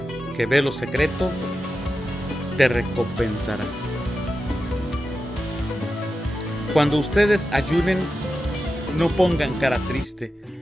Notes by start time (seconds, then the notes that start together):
Already playing: E2 B2 E3 B3 D4
0.09 F#4 B4
0.20 C#5
0.31 D4 B4
0.54 G#4
0.65 B4
0.75 E2 G#4
0.87 C#5
0.96 F#2 C#3 F#3 A3 C#5, kick, crash
1.00 C#4
1.20 F#3 E5, kick, ride
1.31 B4
1.41 A3 C#5, snare, ride
1.53 E5
1.63 F#3 E4 C#5, ride
1.75 B4
1.85 F#3 A3 C#5, kick, ride
1.96 A4
2.07 C#3 E4 C#5, ride
2.29 A3 B4, snare, ride
2.41 C#5
2.52 C#4 F#4, ride
2.63 E4
2.73 F#2 G#2 G#4, kick, ride
2.84 B4
2.95 A2 C#5, snare, ride
3.16 B1 B2 F#3 B3 D4 E5, kick, ride
3.29 D5
3.40 B1, kick, ride
3.51 C#5
3.62 A3 D5, snare, ride
3.73 B4
3.83 B1 F#3 D4 A4, ride
3.95 C#5
4.05 B1 A3 B4, kick, ride
4.16 D5
4.27 B1 F#2 D4 E5, kick, ride
4.38 F#5
4.48 B1 A3 B4, snare, ride
4.60 C#5
4.71 D2 D4 B4, kick, ride
4.92 B1 B2 D5, kick, ride
5.04 B4
5.15 A4, ride
5.36 A1 A2 E3 A3 C#4 E4 C#5, kick, crash
5.59 A2 E5, kick, ride
5.70 B4
5.80 C#4 C#5, snare, ride
5.91 E5
6.02 E3 E4 C#5, snare, ride
6.12 B4
6.23 A2 C#4 C#5, kick, snare, ride
6.35 A4
6.46 E2 E4 C#5, ride
6.68 C#4 B4, snare, ride
6.79 C#5
6.90 E4 F#4, ride
7.12 C#2 A2 G#4, kick, snare, ride
7.24 B4
7.34 C#5, snare, ride
7.55 D2 D3 A3 B3 D4 F4 A4 E5, kick, ride
7.67 D5
7.78 D2, kick, ride
7.89 C#5
8.00 A3 D5, snare, ride
8.11 B3 B4
8.21 D2 A3 F4 A4, ride
8.33 C#5
8.43 D2 A3 B4, kick, ride
8.54 B3 D5
8.65 D2 A2 F4 E5, kick, ride
8.76 F5
8.87 D2 A3 B4, snare, ride
8.98 B3 C#5
9.08 F2 F4 B4, kick, snare, ride
9.30 C#2 E3 D5, kick, snare
9.41 B4
9.48 snare
9.52 F3 A4
9.62 snare
9.73 F#2 C#3 F#3 A3 C#4 A4, kick, crash
9.85 C#5
9.97 F#3 A4, kick, snare, ride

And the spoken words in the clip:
que ve lo secreto, te recompensará. Cuando ustedes ayunen, no pongan cara triste,